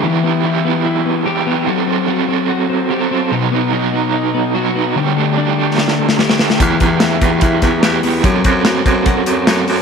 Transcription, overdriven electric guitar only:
X:1
M:4/4
L:1/8
Q:1/4=146
K:Em
V:1 name="Overdriven electric guitar"
[E,B,EG] [B,EG] [E,B,EG] [B,EG]3 [E,B,EG] [B,EG] | [F,CFA] [CFA] [F,CFA] [CFA]3 [F,CFA] [CFA] | [B,,F,B,^DF] [B,DF] [F,B,DF] [B,DF]3 [F,B,DF] [B,DF] | [D,G,A,DG] [A,DG] [G,A,DG] [A,DG]3 [G,A,DG] [A,DG] |
[E,B,EG] [B,EG] [E,B,EG] [B,EG]3 [E,B,EG] [B,EG] | [F,CFA] [CFA] [F,CFA] [CFA]3 [F,CFA] [CFA] |]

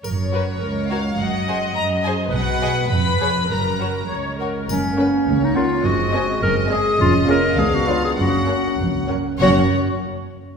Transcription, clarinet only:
X:1
M:2/4
L:1/16
Q:1/4=103
K:F#
V:1 name="Clarinet"
z8 | z8 | z8 | z8 |
C4- C D E2 | F4 A2 G2 | E2 A2 G F E G | F4 z4 |
F2 z6 |]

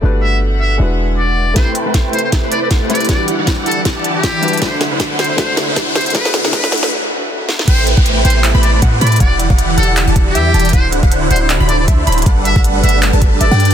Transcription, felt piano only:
X:1
M:4/4
L:1/8
Q:"Swing 16ths" 1/4=157
K:Ador
V:1 name="Felt piano"
[A,DFGB]4 [^G,DEFB]4 | [A,CEGB]6- [A,CEGB] [A,CEGB] | [G,DEFB]6- [G,DEFB] [G,DEFB] | [A,DEFc]4 [A,DEFc]4 |
[A,DEFB]2 [A,DEFB]2 z4 | z8 | z8 | z8 |
z8 |]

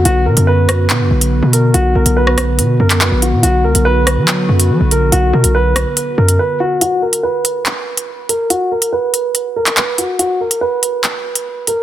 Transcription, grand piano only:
X:1
M:4/4
L:1/8
Q:1/4=142
K:Bm
V:1 name="Grand piano"
F ^A B4- B A | F ^A B3 A B F | F ^A B4- B A | F ^A B3 A B F |
F ^A B4- B A | F ^A B3 A B F | F ^A B4- B A |]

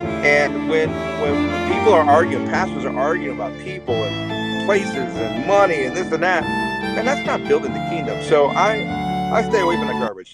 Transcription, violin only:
X:1
M:3/4
L:1/8
Q:1/4=144
K:Dm
V:1 name="Violin"
G2 A2 ^c2 | d2 B2 A2 | F2 A c d d | [K:Am] e2 a2 g f |
e d4 z | a2 g f e g | f2 e d f2 | [K:D] f3 b a2 |]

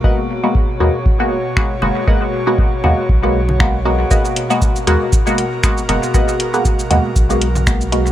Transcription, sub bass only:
X:1
M:4/4
L:1/8
Q:"Swing 16ths" 1/4=118
K:G#m
V:1 name="Sub bass" clef=bass
z2 G,,, D,, z3 F,,, | z2 G,,, D,, B,,,4 | z2 G,,, D,, z3 F,,, | z2 G,,, D,, B,,,4 |]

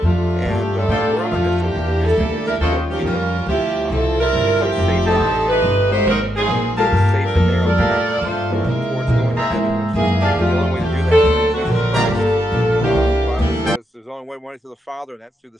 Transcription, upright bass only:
X:1
M:4/4
L:1/8
Q:"Swing" 1/4=139
K:F
V:1 name="Upright bass" clef=bass
F,,2 G,,2 A,,2 F,,2 | E,,2 D,,2 _E,,2 F,,2 | D,,2 C,,2 G,,,2 F,,,2 | A,,,2 G,,,2 _A,,,2 B,,,2 |
G,,2 F,,2 A,,2 G,,2 | C,2 B,, z ^G,,2 _G,,2 | F,,2 E,,2 D,,2 B,,,2 | G,,,2 B,,,2 C,,2 D,,2 |]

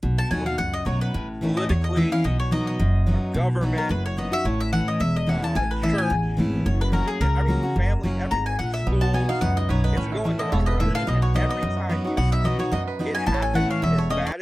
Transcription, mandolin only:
X:1
M:4/4
L:1/8
Q:"Swing" 1/4=218
K:Bmix
V:1 name="Mandolin"
z a g ^e f d c B- | B z2 d c d e ^e | d c d d4- d | z3 ^A B c d e |
c e f d e d f a | g B e g3 z2 | c B ^A G A4- | ^A2 z2 ^a g f e |
z a g ^e f d c B- | B z2 d c d e ^e | d c d d4- d | f e d c d z2 g |
a g f ^e =e c d =d |]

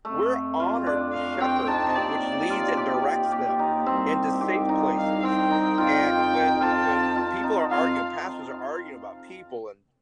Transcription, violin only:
X:1
M:7/8
L:1/8
Q:1/4=110
K:Fmix
V:1 name="Violin"
z4 f g a | d4 z3 | z4 f g2 | g3 a3 z |
f z6 |]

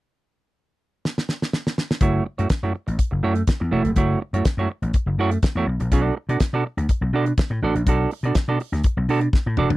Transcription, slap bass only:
X:1
M:4/4
L:1/16
Q:1/4=123
K:F#phr
V:1 name="Slap bass" clef=bass
z16 | F,,,2 z F,, z F,, z A,,, z F,,, F,,2 z E,, E,,, ^E,,, | F,,,2 z F,, z F,, z A,,, z F,,, F,,2 z E,, B,,, ^A,,, | B,,,2 z B,, z B,, z D,, z B,,, B,,2 z A,, A,,, ^A,,, |
B,,,2 z B,, z B,, z D,, z B,,, B,,2 z A,, E,,, ^E,,, |]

